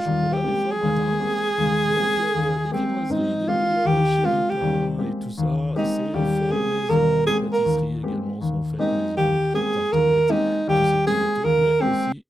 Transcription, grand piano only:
X:1
M:4/4
L:1/8
Q:"Swing" 1/4=158
K:Ablyd
V:1 name="Grand piano"
[E,,G,]2 [A,B,CG] z [E,,A,]2 [A,B,CG] z | [E,,A,]2 [A,B,CG] z E,,2 [A,B,CG] z | [K:Ab] [A,,C]2 [A,B,CG] z E,,2 [A,B,CG] z | [E,,G,]2 [A,B,CG] z E,,2 [A,B,CG] z |
[E,,G,]2 [A,B,CG] z [E,,G,]2 [A,B,CG] z | E,,2 [A,B,CG] z E,,2 [A,B,CG] z | E,,2 [A,B,CG] z E,,2 [A,B,CG] z | [E,,G,]2 [A,B,CG] z E,,2 [A,B,CG] z |]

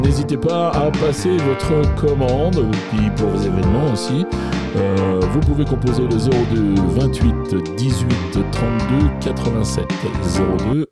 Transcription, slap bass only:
X:1
M:4/4
L:1/16
Q:"Swing 16ths" 1/4=67
K:Gm
V:1 name="Slap bass" clef=bass
G,,, z2 C,,2 G,,2 G,,,4- G,,, z G,,,3 | G,,, z2 C,,2 G,,2 G,,,3 G,,,4 C,,2 | C,, z2 F,,2 G,,,2 C,,4- C,, z C,,3 |]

